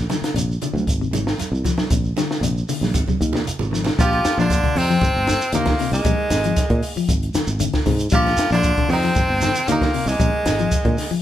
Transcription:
0.09 clean electric guitar D3, snare, closed hi-hat, high conga, low conga, shekere
0.22 muted fingered electric bass stroke, snare, closed hi-hat, shekere
0.34 fingered electric bass A#1, clean electric guitar C3, closed hi-hat, shekere
0.52 shekere
0.62 clean electric guitar D3, closed hi-hat, low conga, shekere
0.73 fingered electric bass D2, high conga, shekere
0.87 fingered electric bass G#1, kick, closed hi-hat, shekere
1.01 clean electric guitar C3, shekere
1.11 fingered electric bass G#1, clean electric guitar D#3, closed hi-hat, high conga, low conga, shekere
1.27 snare, shekere
1.38 snare, closed hi-hat, high conga, shekere
1.52 fingered electric bass C2, shekere
1.64 clean electric guitar F3, kick, snare, closed hi-hat, low conga, shekere
1.78 muted fingered electric bass stroke, snare, high conga, shekere
1.90 fingered electric bass A#1, clean electric guitar C3, kick, closed hi-hat, shekere
2.04 shekere
2.17 clean electric guitar D3, snare, closed hi-hat, high conga, shekere
2.31 snare, shekere
2.41 fingered electric bass A#1, clean electric guitar C3, closed hi-hat, shekere
2.58 shekere
2.69 clean electric guitar D3, open hi-hat, low conga, shekere
2.81 fingered electric bass A#1, snare, high conga, shekere
2.94 fingered electric bass G#1, kick, closed hi-hat, high conga, shekere
3.08 clean electric guitar C3, kick, high conga, shekere
3.21 fingered electric bass D#2, clean electric guitar D#3, kick, closed hi-hat, shekere
3.33 snare, low conga, shekere
3.45 closed hi-hat, low conga, shekere
3.59 fingered electric bass G#1, low conga, shekere
3.71 clean electric guitar F3, snare, low conga, shekere
3.84 snare, low conga, shekere
3.99 fingered electric bass A#1, baritone saxophone F3, clean electric guitar G3, tenor saxophone F4, five-string banjo G4, kick, closed hi-hat, shekere
4.13 closed hi-hat
4.25 snare, closed hi-hat, shekere
4.38 fingered electric bass A#1, baritone saxophone D3, clean electric guitar F3, tenor saxophone D4, five-string banjo F4, snare, shekere
4.50 kick, closed hi-hat, shekere
4.64 clean electric guitar D3, kick, closed hi-hat
4.76 fingered electric bass F2, baritone saxophone C3, tenor saxophone C4, open hi-hat, shekere
4.80 five-string banjo D#4
4.90 clean electric guitar F3, shekere
5.01 fingered electric bass G#1, kick, closed hi-hat, shekere
5.15 fingered electric bass G1
5.27 muted clean electric guitar stroke, snare, closed hi-hat, shekere
5.41 closed hi-hat, shekere
5.52 fingered electric bass D#2, baritone saxophone A#2, clean electric guitar D3, tenor saxophone A#3, five-string banjo D#4, closed hi-hat, shekere
5.66 kick, snare, closed hi-hat
5.79 clean electric guitar C3, snare, open hi-hat, shekere
5.92 fingered electric bass C2, baritone saxophone G#2, tenor saxophone G#3, five-string banjo A#3, shekere
6.05 fingered electric bass A#1, clean electric guitar G3, kick, closed hi-hat, shekere
6.18 muted fingered electric bass stroke
6.30 fingered electric bass G#1, snare, closed hi-hat, shekere
6.44 clean electric guitar F3, closed hi-hat, shekere
6.56 kick, snare, closed hi-hat, shekere
6.70 fingered electric bass A#2, kick, closed hi-hat
6.82 open hi-hat, shekere
6.96 clean electric guitar F3, muted fingered electric bass stroke, shekere
7.09 fingered electric bass G#1, kick, closed hi-hat, shekere
7.23 closed hi-hat
7.34 clean electric guitar D#3, muted fingered electric bass stroke, snare, closed hi-hat, shekere
7.47 fingered electric bass G#1, shekere
7.60 clean electric guitar D3, closed hi-hat, shekere
7.73 kick, snare, closed hi-hat
7.86 fingered electric bass G#2, clean electric guitar C3, kick, snare, open hi-hat, shekere
7.99 closed hi-hat, shekere
8.10 fingered electric bass A#1, baritone saxophone F3, clean electric guitar G3, tenor saxophone F4, kick, closed hi-hat, shekere
8.15 five-string banjo G4
8.26 snare, closed hi-hat
8.37 snare, closed hi-hat, shekere
8.50 fingered electric bass A#1, baritone saxophone D3, clean electric guitar F3, tenor saxophone D4, snare, shekere
8.55 five-string banjo F4
8.63 kick, closed hi-hat, shekere
8.77 clean electric guitar D3, kick, closed hi-hat
8.89 fingered electric bass F2, baritone saxophone C3, tenor saxophone C4, open hi-hat, shekere
8.93 five-string banjo D#4
9.03 clean electric guitar F3, shekere
9.15 fingered electric bass G#1, kick, closed hi-hat, shekere
9.28 fingered electric bass G1
9.41 clean electric guitar D#3, snare, closed hi-hat, shekere
9.55 closed hi-hat, shekere
9.68 fingered electric bass D#2, baritone saxophone A#2, clean electric guitar D3, tenor saxophone A#3, five-string banjo D#4, closed hi-hat, shekere
9.81 kick, snare, closed hi-hat
9.94 clean electric guitar C3, open hi-hat, shekere
10.06 fingered electric bass C2, baritone saxophone G#2, tenor saxophone G#3, shekere
10.11 five-string banjo A#3
10.20 fingered electric bass A#1, clean electric guitar G3, kick, closed hi-hat, shekere
10.34 muted fingered electric bass stroke
10.46 fingered electric bass G#1, snare, closed hi-hat, shekere
10.59 clean electric guitar F3, closed hi-hat, shekere
10.72 kick, closed hi-hat, shekere
10.85 fingered electric bass A#2, clean electric guitar D3, kick, closed hi-hat
10.97 snare, open hi-hat, shekere
11.11 clean electric guitar F3, muted fingered electric bass stroke, shekere

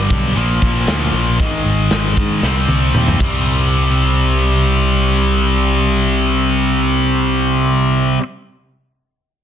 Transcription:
Already playing: distorted electric guitar G2 D3 G3
0.10 picked electric bass B1, kick, closed hi-hat
0.35 picked electric bass A#1, distorted electric guitar A#2 F3 A#3, closed hi-hat
0.62 picked electric bass A#1, kick, closed hi-hat
0.87 picked electric bass D2, snare, closed hi-hat
1.12 picked electric bass A#1, closed hi-hat
1.39 picked electric bass G#1, distorted electric guitar G#2 D#3 G#3, kick, closed hi-hat
1.64 picked electric bass G#1, closed hi-hat
1.91 picked electric bass G#1, snare, closed hi-hat
2.17 picked electric bass G#2, kick, closed hi-hat
2.42 picked electric bass C2, distorted electric guitar C3 G3 C4, snare
2.68 picked electric bass C2, high tom
2.95 picked electric bass D#2, mid tom
3.08 mid tom
3.19 picked electric bass C2, distorted electric guitar C3 G3, kick, crash
3.24 distorted electric guitar C4

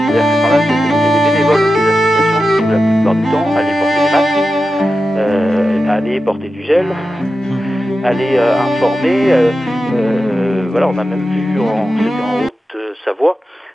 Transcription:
Already playing: felt piano B2 G3, flute A5
0.08 felt piano A2, cello D4, flute A5
0.50 felt piano E3
0.69 cello C4, flute A5
0.90 felt piano A2, cello D4, flute A5
1.34 felt piano E3
1.54 cello G4, flute E6
1.75 felt piano A2, cello A4, flute E6
2.19 felt piano E3
2.38 cello G4, flute E6
2.59 felt piano A2, cello A3, flute E5
3.04 felt piano E3
3.25 cello C4, flute A5
3.45 felt piano G2, cello D4, flute G5
3.91 felt piano D3
4.35 felt piano G3
4.79 felt piano D3, cello G3, flute E5
5.25 felt piano G2, cello A3, flute D5
5.75 felt piano D3
6.25 felt piano G2
6.73 felt piano D3, cello F3
7.19 felt piano C3, cello G3
7.43 felt piano G3
7.65 felt piano C3
7.87 felt piano G3
8.09 felt piano C3, cello D4
8.32 felt piano G3
8.56 felt piano C3
8.77 felt piano G3
8.99 felt piano C3, cello C4
9.22 felt piano E3
9.43 felt piano C3
9.65 felt piano D3, cello B3
9.88 felt piano C3, cello A3
10.30 felt piano C3, cello F#3
10.51 felt piano G3
10.72 felt piano D3, cello F#3
10.93 felt piano D3
11.14 felt piano D3
11.36 felt piano D3
11.57 felt piano D3, cello A3
11.67 cello B3
11.71 cello A3
11.78 felt piano D3, cello G3
11.84 cello A3
11.98 felt piano D3, cello B3
12.20 felt piano D3
12.39 felt piano A3, cello C4

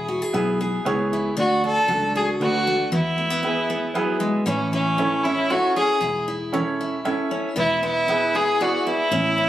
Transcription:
Already playing: fingered electric bass E1, steel-string acoustic guitar E3 E4
0.08 steel-string acoustic guitar F#4
0.22 steel-string acoustic guitar G#4
0.33 fingered electric bass B1, upright piano B3 E4 G#4 B4, steel-string acoustic guitar B3
0.61 steel-string acoustic guitar G#4
0.85 fingered electric bass C#2, steel-string acoustic guitar B2, upright piano B3 E4 G#4 C#5
1.13 steel-string acoustic guitar E4
1.37 fingered electric bass D2, steel-string acoustic guitar D3 D4, fiddle F#4
1.64 steel-string acoustic guitar D4, fiddle A4
1.88 fingered electric bass C#2, steel-string acoustic guitar F#3, upright piano A3 D4 F#4 A4
2.15 steel-string acoustic guitar F#4, fiddle G#4
2.40 fingered electric bass D2, steel-string acoustic guitar A2, upright piano A3 D4 F#4 B4, fiddle F#4
2.67 steel-string acoustic guitar A3
2.92 fingered electric bass E2, steel-string acoustic guitar E3 B3, fiddle E4
3.18 steel-string acoustic guitar A3
3.30 steel-string acoustic guitar B3
3.43 steel-string acoustic guitar B3, upright piano B3 E4 G#4 B4
3.70 steel-string acoustic guitar B3
3.94 steel-string acoustic guitar F#3, upright piano B3 E4 G#4 B4
4.20 steel-string acoustic guitar G#3
4.46 fingered electric bass A1, steel-string acoustic guitar A2 E3 C#4 E4, fiddle C#4
4.73 fiddle C#4, steel-string acoustic guitar E4
4.98 steel-string acoustic guitar E3, upright piano C#4 E4 A4 C#5
5.24 steel-string acoustic guitar C#4, fiddle E4
5.50 steel-string acoustic guitar A2, upright piano C#4 E4 A4 C#5, fiddle F#4
5.76 steel-string acoustic guitar C#4, fiddle G#4
6.01 fingered electric bass E1, steel-string acoustic guitar A2 E4
6.28 steel-string acoustic guitar E4
6.52 steel-string acoustic guitar E3, upright piano C#4 E4 A4 C#5
6.81 steel-string acoustic guitar E4
7.05 steel-string acoustic guitar A2, upright piano C#4 E4 A4 E5
7.31 steel-string acoustic guitar C#4
7.56 fingered electric bass E1, steel-string acoustic guitar E3 B3, fiddle E4
7.83 steel-string acoustic guitar B3, fiddle E4
8.08 steel-string acoustic guitar B3, upright piano B3 E4 G#4 B4
8.35 steel-string acoustic guitar E4, fiddle G#4
8.60 steel-string acoustic guitar B2, upright piano B3 E4 G#4 D5, fiddle F#4
8.86 steel-string acoustic guitar B3, fiddle E4
9.11 fingered electric bass A1, steel-string acoustic guitar A2 C#4
9.38 steel-string acoustic guitar C#4

